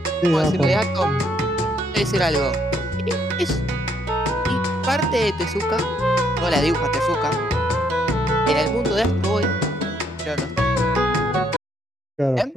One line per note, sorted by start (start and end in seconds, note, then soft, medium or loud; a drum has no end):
0.00 0.39 E2 medium
0.05 0.24 C#5 medium
0.05 high bongo medium
0.05 high conga soft
0.05 high timbale medium
0.05 maracas medium
0.25 0.62 G#4 medium
0.25 high bongo soft
0.25 high conga soft
0.25 high timbale medium
0.43 1.33 F#2 loud
0.43 high bongo soft
0.43 low bongo medium
0.43 high conga medium
0.43 low timbale medium
0.43 maracas medium
0.63 1.00 C#4 medium
0.63 high timbale medium
0.63 maracas soft
0.82 high bongo medium
0.82 high conga soft
0.82 high timbale medium
0.82 maracas medium
1.01 1.38 F#4 medium
1.01 1.25 G#4 medium
1.01 high bongo soft
1.01 high conga soft
1.20 1.79 A4 medium
1.20 high bongo medium
1.20 high conga medium
1.20 high timbale medium
1.20 low timbale medium
1.20 maracas medium
1.39 1.93 C#2 medium
1.39 1.77 A4 medium
1.39 high bongo soft
1.39 high conga medium
1.39 low conga medium
1.39 high timbale loud
1.39 maracas soft
1.58 high bongo medium
1.58 high conga soft
1.58 low conga medium
1.58 maracas medium
1.77 2.15 F#4 medium
1.77 high bongo soft
1.77 high conga soft
1.96 2.86 B1 medium
1.96 high bongo soft
1.96 low bongo medium
1.96 high conga medium
1.96 high timbale medium
1.96 low timbale medium
1.96 maracas medium
2.15 2.35 B4 medium
2.15 high conga medium
2.15 high timbale medium
2.15 maracas soft
2.34 2.72 C#4 medium
2.34 high bongo medium
2.34 maracas medium
2.53 high bongo soft
2.53 high conga soft
2.53 high timbale medium
2.53 maracas medium
2.72 3.11 B4 medium
2.72 high bongo soft
2.72 high conga medium
2.72 high timbale medium
2.72 low timbale medium
2.72 maracas medium
2.91 3.45 F#2 medium
2.91 high bongo soft
2.91 maracas soft
3.11 3.30 C#5 medium
3.11 high bongo medium
3.11 high conga soft
3.11 high timbale medium
3.11 maracas medium
3.30 3.68 B4 medium
3.30 high bongo soft
3.30 high conga soft
3.30 high timbale medium
3.49 4.39 B1 medium
3.49 high bongo soft
3.49 low bongo medium
3.49 high conga loud
3.49 low timbale medium
3.49 maracas medium
3.68 4.06 B3 medium
3.68 high conga medium
3.68 high timbale medium
3.68 maracas soft
3.88 high bongo medium
3.88 high conga soft
3.88 high timbale medium
3.88 maracas medium
4.07 4.44 D#4 medium
4.07 4.31 A4 medium
4.07 high bongo soft
4.07 high conga soft
4.26 4.85 B4 medium
4.26 high bongo medium
4.26 high conga medium
4.26 high timbale medium
4.26 low timbale medium
4.26 maracas medium
4.45 4.99 F#2 loud
4.45 4.83 F#4 medium
4.45 high bongo soft
4.45 high conga medium
4.45 low conga medium
4.45 high timbale loud
4.45 maracas soft
4.64 high bongo medium
4.64 high conga soft
4.64 maracas medium
4.83 5.21 D#4 medium
4.83 high bongo soft
4.83 high conga soft
4.83 maracas medium
5.02 5.92 E2 medium
5.02 high bongo soft
5.02 low bongo medium
5.02 high conga medium
5.02 high timbale medium
5.02 low timbale medium
5.02 maracas medium
5.22 5.40 G#4 medium
5.22 high conga medium
5.22 high timbale medium
5.22 maracas soft
5.41 5.78 B3 medium
5.41 high bongo medium
5.41 maracas medium
5.60 5.84 A4 medium
5.60 high bongo soft
5.60 high conga soft
5.60 high timbale medium
5.60 maracas medium
5.78 6.16 G#4 medium
5.78 high bongo medium
5.78 high conga medium
5.78 high timbale medium
5.78 low timbale medium
5.78 maracas medium
5.83 6.01 B4 medium
5.98 6.52 B1 medium
5.98 6.22 C5 loud
5.98 high bongo soft
5.98 maracas soft
6.17 6.36 B4 medium
6.17 6.40 B4 medium
6.17 high bongo medium
6.17 high conga soft
6.17 high timbale medium
6.17 maracas medium
6.36 6.60 E4 medium
6.36 6.74 G#4 medium
6.36 high bongo soft
6.36 high conga soft
6.36 high timbale medium
6.55 7.45 A1 medium
6.55 6.77 G#4 medium
6.55 high bongo soft
6.55 low bongo medium
6.55 high conga medium
6.55 low timbale medium
6.55 maracas medium
6.75 7.12 B3 medium
6.75 6.99 B4 medium
6.75 high timbale medium
6.75 maracas soft
6.93 7.16 C5 medium
6.93 high bongo medium
6.93 high conga soft
6.93 high timbale loud
6.93 maracas medium
7.13 7.50 E4 medium
7.13 7.37 A4 medium
7.13 high bongo soft
7.13 high conga soft
7.32 high bongo medium
7.32 high conga loud
7.32 high timbale medium
7.32 low timbale medium
7.32 maracas medium
7.36 7.54 G#4 medium
7.51 8.04 E2 medium
7.51 7.88 A4 medium
7.51 7.75 B4 loud
7.51 high bongo soft
7.51 high conga medium
7.51 low conga medium
7.51 high timbale loud
7.51 maracas soft
7.70 7.90 C5 medium
7.70 high bongo medium
7.70 high conga soft
7.70 low conga medium
7.70 maracas medium
7.89 8.27 E4 medium
7.89 8.13 B4 medium
7.89 high bongo soft
7.89 high conga soft
8.08 8.98 B1 medium
8.08 8.28 A4 medium
8.08 high bongo soft
8.08 low bongo medium
8.08 high conga medium
8.08 high timbale medium
8.08 low timbale medium
8.08 maracas medium
8.27 8.64 A4 loud
8.27 8.47 B4 medium
8.27 high conga medium
8.27 high timbale medium
8.27 maracas soft
8.46 8.84 C#4 medium
8.46 high bongo medium
8.46 high timbale loud
8.46 maracas medium
8.66 high bongo soft
8.66 high conga soft
8.66 high timbale medium
8.66 maracas medium
8.85 9.23 B4 medium
8.85 high bongo medium
8.85 high conga medium
8.85 high timbale medium
8.85 maracas medium
9.04 9.57 F#2 loud
9.04 high bongo medium
9.04 high timbale loud
9.04 maracas soft
9.24 9.42 C#5 medium
9.24 high conga soft
9.24 low timbale medium
9.24 maracas medium
9.42 9.80 B4 medium
9.42 low bongo medium
9.42 high conga soft
9.42 low timbale medium
9.61 10.51 E2 medium
9.61 low bongo loud
9.61 high conga medium
9.61 low timbale medium
9.61 maracas medium
9.81 10.00 E4 medium
9.81 low bongo medium
9.81 low timbale medium
9.81 maracas soft
10.00 high bongo medium
10.00 high conga soft
10.00 high timbale loud
10.00 maracas medium
10.19 10.56 E5 medium
10.19 high bongo soft
10.19 high conga soft
10.19 maracas medium
10.38 high bongo medium
10.38 high conga loud
10.38 high timbale medium
10.38 low timbale medium
10.38 maracas medium
10.57 11.11 B1 loud
10.57 10.76 E4 medium
10.57 10.95 E4 medium
10.57 10.78 C#5 loud
10.57 high conga soft
10.57 low conga medium
10.57 high timbale medium
10.57 maracas soft
10.77 10.96 E4 medium
10.77 10.95 B4 loud
10.77 high bongo medium
10.77 high conga soft
10.77 low conga medium
10.77 maracas medium
10.95 11.32 B3 medium
10.95 11.31 G#4 medium
10.95 11.33 B4 medium
10.95 high bongo soft
10.95 high conga soft
10.95 high timbale medium
11.14 11.57 A1 medium
11.14 high bongo soft
11.14 low bongo medium
11.14 high conga medium
11.14 high timbale loud
11.14 low timbale medium
11.14 maracas medium
11.34 11.40 A3 medium
11.34 11.43 F#4 medium
11.34 11.53 C#5 medium
11.34 high bongo soft
11.34 high conga medium
11.34 maracas soft
11.52 11.57 E4 medium
11.52 11.57 B4 medium
11.52 high bongo medium
11.52 high conga soft
11.52 high timbale medium
11.52 maracas medium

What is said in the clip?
Sí, Vamos a decirle Atom. Atom. Voy a decir algo. Eh, Es y parte de Tezuka, no la dibuja Tezuka, en el mundo de Astro Boy, pero no está Astro Boy. Claro, ¿Bien?